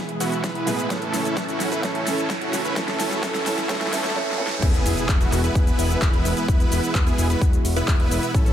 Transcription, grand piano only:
0.00 0.67 E3 medium
0.00 0.67 G#3 medium
0.00 0.67 B3 medium
0.00 0.68 G#4 loud
0.66 0.87 A2 loud
0.66 0.87 E3 medium
0.66 0.87 G#3 medium
0.66 0.88 B3 medium
0.66 0.88 G#4 loud
0.89 1.81 A2 medium
0.89 1.81 E3 medium
0.89 1.81 A3 medium
0.89 1.82 C#4 medium
0.89 1.82 A4 loud
1.82 2.74 A2 medium
1.82 2.74 E3 medium
1.82 2.74 A3 medium
1.82 2.75 C#4 medium
1.82 2.75 A4 loud
2.75 3.20 A2 medium
2.75 3.21 E3 medium
2.75 3.21 A3 medium
2.75 3.21 C#4 medium
2.75 3.22 A4 loud
3.22 3.67 A2 medium
3.22 3.67 E3 medium
3.22 3.68 A3 medium
3.22 3.68 C#4 medium
3.22 3.68 A4 loud
3.68 3.90 A2 loud
3.68 3.91 E3 medium
3.68 3.91 A3 loud
3.68 3.91 C#4 medium
3.68 3.91 A4 loud
3.91 4.13 A2 loud
3.91 4.14 E3 medium
3.91 4.14 A3 medium
3.91 4.14 C#4 medium
3.91 4.15 A4 loud
4.15 4.36 A2 medium
4.15 4.37 E3 medium
4.15 4.37 A3 medium
4.15 4.38 C#4 medium
4.15 4.38 A4 loud
4.38 4.60 A2 loud
4.38 4.60 E3 loud
4.38 4.61 A3 medium
4.38 4.61 C#4 loud
4.38 4.61 A4 loud

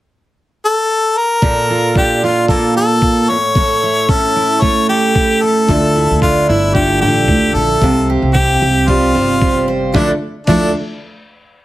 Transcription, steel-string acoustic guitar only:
1.43 3.29 A#2 medium
1.43 2.77 A4 soft
1.70 2.22 F4 medium
1.97 3.35 D4 medium
2.23 3.02 F4 medium
2.50 3.35 A#3 medium
2.77 3.57 A4 medium
3.03 3.35 F4 soft
3.30 3.55 A2 medium
3.57 5.69 A2 medium
3.57 4.89 A4 medium
3.83 4.36 E4 medium
4.09 5.74 C#4 medium
4.36 5.16 E4 medium
4.62 6.76 A3 medium
4.89 5.43 A4 medium
5.17 5.95 E4 soft
5.43 5.70 A4 medium
5.70 7.82 D3 medium
5.70 7.01 A4 medium
5.96 6.49 E4 medium
6.23 7.88 D4 medium
6.50 7.27 E4 medium
6.76 7.88 A3 medium
7.03 7.55 A4 medium
7.29 7.87 E4 soft
7.56 7.82 A4 medium
7.83 9.93 C3 medium
7.83 9.14 C5 medium
8.10 8.60 G4 medium
8.34 9.95 C4 medium
8.62 9.41 G4 medium
8.88 9.94 G3 medium
9.15 9.67 C5 medium
9.42 9.95 G4 soft
9.68 9.95 C5 medium
9.94 10.11 D3 medium
9.94 10.11 F3 medium
9.94 10.11 A3 medium
9.94 10.12 D4 medium
9.94 10.12 E4 medium
9.94 10.12 A4 medium
10.48 10.70 D3 medium
10.48 10.70 F3 medium
10.48 10.70 A3 medium
10.48 10.71 D4 medium
10.48 10.71 E4 medium
10.48 10.71 A4 medium

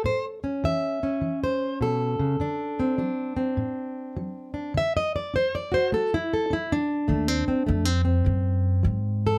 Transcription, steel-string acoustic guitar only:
0.04 0.59 A2 medium
0.04 0.25 C5 loud
0.44 1.02 C#4 soft
0.64 1.19 E3 medium
0.64 1.43 E5 loud
1.03 2.38 C#4 soft
1.21 1.77 E3 medium
1.44 1.82 C5 medium
1.81 2.19 B2 medium
1.81 3.00 A4 medium
2.19 2.39 C#3 medium
2.40 2.95 D3 medium
2.40 2.98 D4 medium
2.80 3.36 C4 soft
2.98 3.53 F#3 medium
2.98 4.53 D4 soft
3.37 4.77 C4 soft
3.57 4.12 A2 medium
4.17 4.71 F#3 medium
4.54 4.72 D4 soft
4.74 5.29 D3 medium
4.74 4.96 E5 loud
4.97 5.15 D#5 medium
5.16 5.35 D5 medium
5.34 5.88 D4 medium
5.34 5.54 C5 loud
5.55 5.74 D5 medium
5.72 6.12 F#4 medium
5.72 5.93 C5 loud
5.92 6.47 A3 medium
5.92 6.13 A4 loud
6.14 6.33 E4 loud
6.33 6.52 A4 medium
6.50 6.70 D4 medium
6.50 6.72 E4 medium
6.72 7.89 D4 loud
7.08 7.64 D#3 medium
7.08 7.28 A3 medium
7.28 7.47 C4 soft
7.48 7.66 C4 medium
7.67 7.85 A3 medium
7.85 8.04 C4 soft
8.05 9.38 C4 soft
8.25 8.80 A2 medium
8.83 9.38 F#3 medium
9.27 9.38 A4 loud

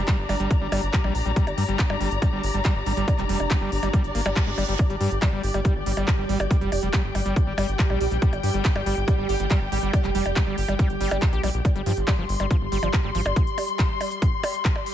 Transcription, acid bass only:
0.08 0.17 G3 loud
0.29 0.35 G3 medium
0.40 0.49 G3 loud
0.61 0.68 G3 medium
0.72 0.81 G3 loud
0.93 1.00 G3 medium
1.04 1.14 G3 loud
1.26 1.32 G3 medium
1.36 1.46 G3 loud
1.58 1.64 G3 medium
1.68 1.78 G3 loud
1.90 1.96 G3 medium
2.01 2.10 G3 loud
2.22 2.28 G3 medium
2.33 2.42 G3 loud
2.54 2.60 G3 medium
2.65 2.74 G3 loud
2.86 2.93 G3 medium
2.97 3.06 G3 loud
3.18 3.25 G3 medium
3.29 3.39 G3 loud
3.51 3.57 G3 medium
3.61 3.71 G3 loud
3.83 3.89 G3 medium
3.93 4.03 G3 loud
4.15 4.21 A#3 medium
4.26 4.29 G3 loud
4.36 4.46 G3 medium
4.47 4.51 G#3 medium
4.58 4.64 G3 medium
4.68 4.75 G3 medium
4.90 4.96 G3 medium
5.01 5.10 G3 loud
5.22 5.28 G3 medium
5.33 5.42 G3 loud
5.54 5.60 G3 medium
5.65 5.74 G3 loud
5.86 5.93 G3 medium
5.97 6.06 G3 loud
6.18 6.25 G3 medium
6.29 6.39 G3 loud
6.51 6.57 G3 medium
6.61 6.71 G3 loud
6.83 6.89 G3 medium
6.93 7.03 G3 loud
7.15 7.21 G3 medium
7.26 7.35 G3 loud
7.47 7.53 G3 medium
7.58 7.67 G3 loud
7.79 7.85 G3 medium
7.90 7.99 G3 loud
8.11 8.18 G3 medium
8.22 8.31 G3 loud
8.43 8.50 G3 medium
8.54 8.64 G3 loud
8.76 8.82 G3 medium
8.86 8.96 G3 loud
9.08 9.14 G3 medium
9.18 9.28 G3 loud
9.40 9.46 G3 medium
9.51 9.60 G3 loud
9.72 9.78 G3 medium
9.83 9.92 G3 loud
10.04 10.10 G3 medium
10.15 10.24 G3 loud
10.36 10.43 G3 medium
10.47 10.56 G3 loud
10.68 10.75 G3 medium
10.79 10.89 G3 loud
11.01 11.10 G3 loud
11.11 11.18 G3 medium
11.33 11.42 G4 medium
11.43 11.50 G3 medium
11.76 11.82 G3 medium
11.86 11.93 F3 medium
12.08 12.14 G3 medium
12.18 12.25 F3 medium
12.40 12.46 G3 medium
12.51 12.57 F3 medium
12.72 12.78 G3 medium
12.83 12.89 F3 medium
13.04 13.10 G3 medium
13.15 13.21 F3 medium

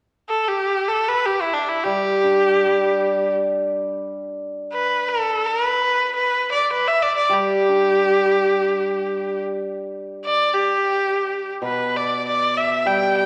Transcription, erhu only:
0.29 0.50 A4 medium
0.48 0.90 G4 medium
0.88 1.10 A4 medium
1.08 1.27 B4 medium
1.26 1.43 G4 medium
1.41 1.55 E4 medium
1.54 1.70 D4 medium
1.69 1.85 E4 medium
1.84 3.34 G4 medium
4.74 5.10 B4 medium
5.09 5.48 A4 medium
5.46 5.65 A#4 medium
5.65 6.13 B4 medium
6.15 6.50 B4 medium
6.52 6.70 D5 medium
6.73 6.89 B4 medium
6.88 7.04 E5 medium
7.02 7.16 D5 medium
7.17 7.35 D5 medium
7.34 9.41 G4 medium
10.26 10.56 D5 medium
10.55 11.52 G4 medium
11.65 11.98 B4 medium
11.96 12.26 D5 medium
12.27 12.59 D5 medium
12.57 12.88 E5 medium
12.87 13.16 G5 medium
13.17 13.25 G5 medium

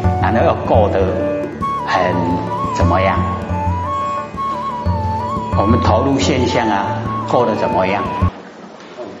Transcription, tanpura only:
0.00 1.52 D2 medium
0.00 2.05 A2 medium
0.00 0.49 D3 medium
0.49 1.01 D3 medium
1.01 2.55 D3 medium
1.53 4.32 D2 medium
2.05 2.81 A2 medium
2.55 3.30 D3 medium
2.81 4.84 A2 medium
3.30 3.83 D3 medium
3.83 5.33 D3 medium
4.32 6.34 D2 medium
4.84 6.85 A2 medium
5.33 5.85 D3 medium
5.85 7.34 D3 medium
6.34 8.29 D2 soft
6.85 8.29 A2 medium
7.34 7.84 D3 medium
7.84 8.29 D3 medium

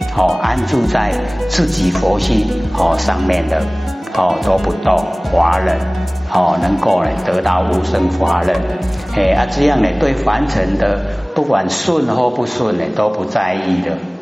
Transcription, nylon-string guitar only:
0.01 0.14 F#5 loud
0.16 0.23 D#5 medium
0.29 0.42 D#5 loud
0.56 0.70 F#4 medium
0.71 0.82 D#4 medium
0.83 1.10 F#3 medium
1.11 1.25 B3 loud
1.27 1.38 D#4 medium
1.39 1.53 B4 medium
1.54 1.65 D#4 medium
1.66 1.79 F#3 medium
1.81 1.92 F#3 medium
1.93 2.19 F#3 medium
2.20 2.47 F#3 medium
2.48 2.62 B3 medium
2.64 2.75 D#4 medium
2.76 2.91 B4 medium
2.92 3.02 D#4 medium
3.04 3.18 G#3 medium
3.19 3.30 G#3 medium
3.32 3.58 G#3 medium
3.59 3.85 G#3 medium
3.86 4.00 C#4 medium
4.02 4.13 E4 medium
4.15 4.29 C#5 medium
4.30 4.40 E4 loud
4.42 4.56 G#3 medium
4.58 4.68 G#3 medium
4.71 4.96 G#3 medium
4.98 5.23 G#3 medium
5.25 5.38 C#4 medium
5.41 5.51 E4 medium
5.53 5.67 C#5 medium
5.68 5.78 E4 medium
5.80 5.93 F#3 medium
5.95 6.05 F#3 medium
6.07 6.33 F#3 medium
6.34 6.60 F#3 medium
6.62 6.75 C#4 medium
6.77 6.88 E4 medium
6.88 7.03 C#5 medium
7.04 7.15 E4 medium
7.16 7.31 F#3 medium
7.32 7.42 F#3 medium
7.43 7.70 F#3 medium
7.71 7.97 F#3 medium
7.98 8.12 D#4 medium
8.14 8.25 F#4 medium
8.26 8.41 F#5 medium
8.42 8.53 F#4 medium
8.54 8.68 F#3 medium
8.69 8.80 F#3 medium
8.82 8.95 F#3 medium
8.96 9.08 F#3 medium
9.09 9.23 A#3 medium
9.36 9.87 F#3 medium

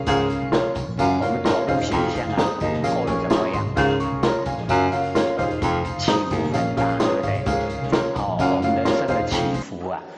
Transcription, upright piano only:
0.07 0.73 C#3 medium
0.07 0.57 C#4 medium
0.07 0.57 F4 medium
0.07 0.57 G#4 medium
0.07 0.57 A#4 medium
0.07 0.58 F5 loud
0.98 1.17 C#4 medium
0.98 1.18 F4 medium
0.98 1.18 F#4 medium
0.98 1.18 A#4 medium
0.98 1.18 F5 loud
1.21 1.59 C#4 medium
1.21 1.60 F4 medium
1.21 1.60 F#4 medium
1.21 1.60 A#4 medium
1.21 1.60 F5 medium
1.67 2.42 D#4 loud
1.67 2.42 F4 medium
1.67 2.42 G#4 medium
1.67 2.43 C5 medium
1.67 2.43 F5 loud
2.62 2.83 D#5 medium
2.83 3.49 A#2 medium
2.83 3.02 C#4 medium
2.83 3.02 F4 medium
2.83 3.03 G#4 medium
2.83 3.03 A#4 medium
2.83 3.03 F5 medium
3.06 3.44 C#4 medium
3.06 3.45 F4 medium
3.06 3.45 G#4 medium
3.06 3.45 A#4 medium
3.06 3.45 C#5 loud
3.06 3.29 G#5 medium
3.30 3.52 A#5 medium
3.53 3.75 C6 medium
3.75 4.42 C#3 medium
3.75 4.26 C#4 medium
3.75 4.26 F4 medium
3.75 4.27 G#4 medium
3.75 4.27 A#4 medium
3.75 4.00 F5 loud
4.00 4.22 A#5 medium
4.00 4.22 C#6 medium
4.24 4.46 A#5 medium
4.46 4.68 F5 medium
4.46 4.90 G#5 medium
4.68 4.87 C#4 medium
4.68 4.88 F4 medium
4.68 4.88 F#4 medium
4.68 4.88 A#4 medium
4.68 4.88 F5 medium
4.91 5.29 C#4 medium
4.91 5.29 F4 medium
4.91 5.29 F#4 medium
4.91 5.30 A#4 medium
4.91 5.30 F5 loud
5.37 6.12 D#4 medium
5.37 6.12 F4 medium
5.37 5.44 G4 medium
5.37 6.12 C5 medium
5.37 6.13 F5 loud
5.43 6.15 G#4 medium
6.52 7.19 A#2 medium
6.52 6.72 C#4 medium
6.52 6.72 F4 medium
6.52 6.72 G#4 medium
6.52 6.72 A#4 medium
6.52 6.73 F5 medium
6.76 7.14 C#4 medium
6.76 7.14 F4 medium
6.76 7.15 G#4 medium
6.76 7.15 A#4 medium
6.76 7.01 F5 medium
7.00 7.22 A#5 medium
7.23 7.68 C#5 medium
7.23 7.46 F5 medium
7.46 8.12 C#3 medium
7.46 7.96 C#4 medium
7.46 7.96 F4 medium
7.46 7.96 G#4 medium
7.46 7.97 A#4 medium
7.46 7.97 F5 medium
8.39 8.57 C#4 medium
8.39 8.58 F4 medium
8.39 8.58 F#4 medium
8.39 8.58 A#4 medium
8.39 8.58 F5 loud
8.62 8.99 C#4 medium
8.62 9.00 F4 medium
8.62 9.00 F#4 medium
8.62 9.00 A#4 medium
8.62 9.01 F5 loud
9.08 9.63 D#4 medium
9.08 9.63 F4 medium
9.08 9.63 G#4 medium
9.08 9.63 C5 medium
9.08 9.63 F5 loud

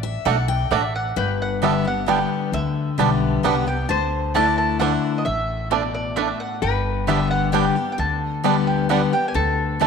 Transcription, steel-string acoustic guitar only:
0.03 0.25 E5 loud
0.25 0.48 F#5 loud
0.48 0.71 G5 loud
0.71 1.05 F#5 loud
1.16 2.03 G2 medium
1.62 1.85 D3 medium
1.62 1.85 G3 medium
1.62 1.85 B3 medium
1.62 1.83 G4 loud
1.85 2.07 B3 soft
1.85 2.06 G4 medium
2.06 2.50 D3 medium
2.06 2.51 G3 medium
2.06 2.51 B3 loud
2.06 2.52 G4 loud
2.53 2.97 D3 loud
2.98 3.42 D3 loud
2.98 3.42 G3 medium
2.98 3.42 B3 loud
2.98 3.43 G4 loud
3.43 3.66 D3 medium
3.43 3.67 G3 loud
3.43 3.67 B3 loud
3.43 3.65 G4 loud
3.67 3.90 B3 soft
3.67 3.88 G4 medium
3.89 4.33 D3 loud
4.35 4.78 D3 medium
4.35 4.78 A3 medium
4.35 4.79 D4 loud
4.35 4.79 E4 loud
4.79 5.23 D3 medium
4.79 5.24 A3 loud
4.79 5.24 D4 loud
4.79 5.24 E4 medium
5.26 6.12 A2 medium
5.71 6.14 B2 medium
6.17 6.60 A2 medium
6.62 7.49 G2 loud
7.07 7.51 D3 loud
7.07 7.51 G3 medium
7.07 7.52 B3 loud
7.07 7.52 G4 loud
7.52 7.75 D3 medium
7.52 7.76 G3 loud
7.52 7.76 B3 medium
7.52 7.75 G4 loud
7.76 7.99 B3 soft
7.76 7.98 G4 medium
7.98 8.42 D3 medium
8.44 8.87 D3 medium
8.44 8.88 G3 medium
8.44 8.88 B3 loud
8.44 8.88 G4 loud
8.89 9.12 D3 loud
8.89 9.12 G3 medium
8.89 9.13 B3 loud
8.89 9.11 G4 loud
9.13 9.35 B3 medium
9.13 9.34 G4 medium
9.34 9.78 D3 medium
9.80 9.87 D3 medium
9.80 9.87 A3 loud
9.80 9.87 D4 loud
9.80 9.87 E4 loud

